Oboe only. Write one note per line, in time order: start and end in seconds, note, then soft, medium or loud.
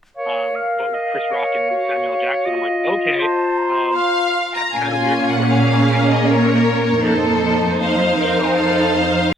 0.17 0.57 C#5 soft
0.56 0.96 F5 soft
0.94 1.33 D#5 soft
1.32 1.70 C#5 soft
1.70 2.47 C#5 soft
2.46 3.21 D#5 soft
3.20 3.95 C5 soft
3.96 4.40 F5 soft